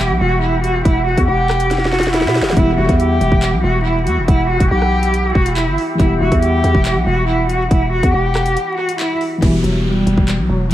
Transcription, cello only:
0.00 0.17 G4 loud
0.21 0.40 F#4 medium
0.42 0.61 E4 medium
0.64 0.83 F#4 medium
0.85 1.04 E4 medium
1.07 1.26 F#4 medium
1.28 1.89 G4 medium
1.92 2.11 F#4 medium
2.14 2.33 E4 loud
2.57 2.76 E4 loud
2.78 2.97 F#4 medium
2.99 3.60 G4 medium
3.64 3.83 F#4 medium
3.85 4.04 E4 medium
4.07 4.26 F#4 medium
4.28 4.47 E4 loud
4.50 4.69 F#4 medium
4.71 5.31 G4 medium
5.35 5.54 F#4 loud
5.57 5.76 E4 medium
6.00 6.19 E4 medium
6.21 6.40 F#4 medium
6.42 7.03 G4 loud
7.07 7.26 F#4 medium
7.28 7.47 E4 medium
7.50 7.69 F#4 medium
7.71 7.90 E4 medium
7.92 8.11 F#4 medium
8.14 8.74 G4 medium
8.78 8.97 F#4 medium
9.00 9.19 E4 medium
9.42 9.61 E3 loud
9.64 9.83 F#3 medium
9.85 10.46 G3 medium
10.50 10.69 F#3 medium

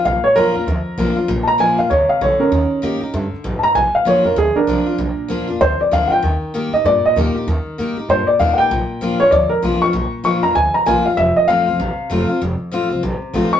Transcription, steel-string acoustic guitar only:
0.05 0.65 A#2 medium
0.36 0.54 F3 medium
0.36 0.54 A#3 medium
0.36 0.55 D4 loud
0.36 0.54 F4 loud
0.55 0.68 D4 medium
0.55 0.67 F4 medium
0.68 1.27 F2 medium
0.98 1.16 F3 medium
0.98 1.16 A#3 medium
0.98 1.16 D4 medium
0.98 1.15 F4 loud
1.16 1.29 D4 soft
1.16 1.28 F4 medium
1.28 1.88 A#2 loud
1.58 1.77 F3 medium
1.58 1.77 A#3 loud
1.58 1.78 D4 medium
1.58 1.77 F4 medium
1.78 1.91 D4 soft
1.78 1.90 F4 medium
1.91 2.20 C3 medium
2.21 2.51 D3 medium
2.52 2.81 D#3 medium
2.82 3.00 D#3 medium
2.82 3.01 A#3 loud
2.82 3.01 D#4 loud
2.82 2.99 G4 loud
3.01 3.14 D#4 medium
3.01 3.13 G4 medium
3.14 3.43 D3 medium
3.44 3.74 G#2 medium
3.75 4.35 A#2 medium
4.05 4.24 F3 medium
4.05 4.24 A#3 medium
4.05 4.25 D4 loud
4.05 4.23 F4 medium
4.24 4.37 D4 medium
4.24 4.36 F4 medium
4.36 4.96 F2 medium
4.67 4.86 F3 medium
4.67 4.86 A#3 medium
4.67 4.87 D4 medium
4.67 4.85 F4 loud
4.86 4.99 D4 soft
4.86 4.98 F4 medium
4.98 5.58 A#2 medium
5.28 5.47 F3 medium
5.28 5.48 A#3 medium
5.28 5.48 D4 loud
5.28 5.46 F4 loud
5.47 5.61 D4 medium
5.47 5.60 F4 medium
5.61 6.20 F2 medium
5.91 6.10 F3 medium
5.91 6.10 A#3 medium
5.91 6.10 D4 loud
5.91 6.09 F4 loud
6.10 6.23 D4 soft
6.10 6.22 F4 medium
6.22 6.53 D#3 medium
6.54 6.72 D#3 medium
6.54 6.72 A#3 medium
6.54 6.73 D#4 medium
6.54 6.72 G4 medium
6.73 6.86 D#4 medium
6.73 6.84 G4 medium
6.86 7.45 A#2 medium
7.16 7.34 D#3 medium
7.16 7.35 A#3 medium
7.16 7.35 D#4 medium
7.16 7.34 G4 loud
7.35 7.48 D#4 soft
7.35 7.47 G4 medium
7.48 7.77 D#3 medium
7.78 7.96 D#3 medium
7.78 7.96 A#3 medium
7.78 7.97 D#4 medium
7.78 7.96 G4 medium
7.97 8.09 D#4 medium
7.97 8.08 G4 medium
8.10 8.68 A#2 medium
8.39 8.57 D#3 medium
8.39 8.58 A#3 medium
8.39 8.58 D#4 loud
8.39 8.57 G4 loud
8.58 8.71 D#4 medium
8.58 8.70 G4 medium
8.71 9.30 A#2 medium
9.01 9.19 F3 medium
9.01 9.20 A#3 medium
9.01 9.20 D4 loud
9.01 9.18 F4 loud
9.20 9.33 D4 medium
9.20 9.31 F4 medium
9.32 9.92 F2 medium
9.62 9.81 F3 medium
9.62 9.81 A#3 medium
9.62 9.82 D4 loud
9.62 9.80 F4 loud
9.81 9.94 D4 medium
9.81 9.93 F4 medium
9.93 10.53 A#2 medium
10.24 10.42 F3 medium
10.24 10.43 A#3 medium
10.24 10.43 D4 medium
10.24 10.41 F4 loud
10.42 10.56 D4 soft
10.42 10.55 F4 medium
10.55 11.15 F2 medium
10.86 11.04 F3 medium
10.86 11.05 A#3 loud
10.86 11.05 D4 loud
10.86 11.04 F4 loud
11.05 11.18 D4 medium
11.05 11.17 F4 medium
11.17 11.77 F2 medium
11.48 11.66 F3 medium
11.48 11.67 A3 medium
11.48 11.67 C4 medium
11.48 11.66 F4 loud
11.67 11.80 C4 medium
11.67 11.79 F4 medium
11.80 12.39 C3 medium
12.10 12.28 F3 medium
12.10 12.29 A3 loud
12.10 12.29 C4 loud
12.10 12.28 F4 loud
12.29 12.42 C4 soft
12.29 12.41 F4 medium
12.42 13.01 F2 medium
12.72 12.90 F3 medium
12.72 12.90 A3 loud
12.72 12.91 C4 loud
12.72 12.89 F4 loud
12.90 13.03 C4 soft
12.90 13.02 F4 medium
13.03 13.59 C3 medium
13.33 13.52 F3 loud
13.33 13.52 A3 medium
13.33 13.53 C4 loud
13.33 13.51 F4 loud
13.52 13.59 C4 soft
13.52 13.59 F4 medium

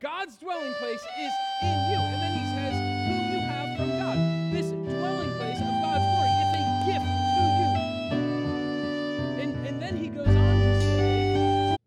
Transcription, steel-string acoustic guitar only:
1.62 2.69 G2 soft
1.98 3.78 D3 soft
2.35 3.74 B3 soft
2.70 3.06 G2 soft
3.06 3.42 A2 soft
3.42 3.78 B2 soft
3.78 4.14 C3 soft
4.14 5.90 E3 soft
4.51 6.66 G3 soft
4.86 5.21 C3 soft
5.22 5.58 B2 soft
5.58 5.94 A2 soft
5.94 7.01 G2 medium
6.30 8.09 D3 soft
6.66 8.11 B3 soft
7.02 7.38 F#2 soft
7.38 7.74 G2 soft
7.74 8.10 A2 soft
8.10 8.46 B2 medium
8.10 8.45 D3 soft
8.10 8.82 B3 soft
8.10 10.23 D4 soft
8.10 10.23 F#4 soft
8.47 11.33 D3 soft
8.83 10.22 B3 soft
9.18 9.54 C3 soft
9.54 9.89 B2 soft
9.90 10.26 A2 soft
10.26 11.77 G2 medium
10.26 10.61 B3 soft
10.26 10.62 D4 soft
10.26 10.98 G4 medium
10.62 10.80 B3 soft
10.80 11.34 D4 soft
10.99 11.70 G4 soft
11.34 11.77 D3 soft
11.34 11.77 D4 soft
11.70 11.77 E4 medium

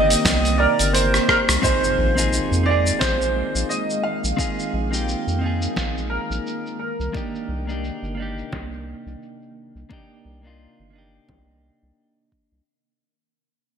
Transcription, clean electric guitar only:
0.00 1.57 A#3 medium
0.00 1.59 C4 medium
0.00 1.60 D#4 medium
0.00 1.61 G4 medium
1.62 2.12 C4 medium
1.62 2.12 D#4 medium
1.62 2.13 F4 medium
1.62 2.14 G#4 medium
2.16 2.62 C4 medium
2.16 2.63 D#4 medium
2.16 2.64 F4 medium
2.16 2.64 G#4 medium
2.63 4.34 C4 medium
2.63 4.35 D#4 medium
2.68 4.36 F4 medium
2.68 4.37 G#4 medium
4.37 4.87 C4 medium
4.37 4.88 D#4 medium
4.37 4.88 F4 medium
4.37 4.89 G#4 loud
4.91 5.38 C4 medium
4.91 5.38 D#4 medium
4.91 5.39 F4 medium
4.91 5.39 G4 medium
5.39 6.77 C4 medium
5.39 6.78 D#4 medium
5.44 6.79 F4 medium
5.44 6.80 G#4 medium
7.13 7.63 A#3 medium
7.13 7.64 D4 medium
7.13 7.65 D#4 medium
7.13 7.65 G4 medium
7.67 8.14 A#3 medium
7.67 8.15 D4 medium
7.67 8.15 D#4 medium
7.71 8.16 G4 medium
8.15 9.85 A#3 medium
8.15 9.87 D4 medium
8.20 9.88 D#4 medium
8.20 9.89 G4 medium
9.89 10.39 A#3 medium
9.89 10.40 D4 medium
9.89 10.41 D#4 medium
9.89 10.41 G4 medium
10.43 10.89 A#3 medium
10.43 10.90 D4 medium
10.43 10.91 D#4 medium
10.43 10.92 F4 medium
10.91 12.61 A#3 medium
10.91 12.62 D4 medium
10.96 12.64 D#4 medium
10.96 12.65 G4 medium

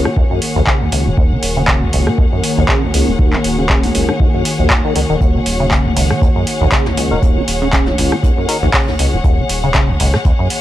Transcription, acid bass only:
0.05 0.09 D#3 loud
0.17 0.24 D#2 medium
0.31 0.40 F#2 medium
0.56 0.62 D#2 loud
0.67 0.83 C#3 medium
0.81 0.90 C#2 medium
0.92 1.08 C#2 medium
1.06 1.10 D#3 loud
1.18 1.33 D#2 medium
1.31 1.38 D#3 medium
1.57 1.63 C#3 medium
1.68 1.83 C#3 medium
1.82 1.91 C#2 medium
1.93 2.09 C#2 medium
2.07 2.11 D#3 loud
2.18 2.26 D#2 medium
2.32 2.42 F#2 medium
2.58 2.64 D#2 loud
2.69 2.84 C#3 medium
2.83 2.92 C#2 medium
2.94 3.09 C#2 medium
3.08 3.12 D#3 loud
3.19 3.35 D#2 medium
3.33 3.39 D#3 medium
3.58 3.65 C#3 medium
3.70 3.85 C#3 medium
3.84 3.93 C#2 medium
3.95 4.10 C#2 medium
4.09 4.12 D#3 loud
4.20 4.28 D#2 medium
4.34 4.43 F#2 medium
4.59 4.72 D#2 medium
4.71 4.82 D#1 medium
4.84 4.94 D#3 medium
4.96 5.00 D#3 medium
5.10 5.16 D#3 medium
5.21 5.36 D#2 medium
5.35 5.41 D#3 medium
5.60 5.66 C#3 medium
5.71 5.87 C#3 medium
5.85 5.95 C#2 medium
5.97 6.12 C#2 medium
6.10 6.14 D#3 loud
6.22 6.29 D#2 medium
6.36 6.45 F#2 medium
6.61 6.67 D#2 loud
6.72 6.88 C#3 medium
6.86 6.95 C#2 medium
6.97 7.13 C#2 medium
7.11 7.15 D#3 loud
7.22 7.38 D#2 medium
7.36 7.43 D#3 medium
7.62 7.68 C#3 medium
7.73 7.88 C#3 medium
7.87 7.96 C#2 medium
7.98 8.13 C#2 medium
8.12 8.16 D#3 loud
8.23 8.31 D#2 medium
8.37 8.47 F#2 medium
8.63 8.69 D#2 loud
8.74 8.89 C#3 medium
8.88 8.97 C#2 medium
8.99 9.14 C#2 medium
9.13 9.17 D#3 loud
9.24 9.40 D#2 medium
9.38 9.44 D#3 medium
9.63 9.70 C#3 medium
9.75 9.90 C#3 medium
9.89 9.98 C#2 medium
10.00 10.15 C#2 medium
10.14 10.17 D#3 loud
10.25 10.33 D#2 medium
10.39 10.48 F#2 medium

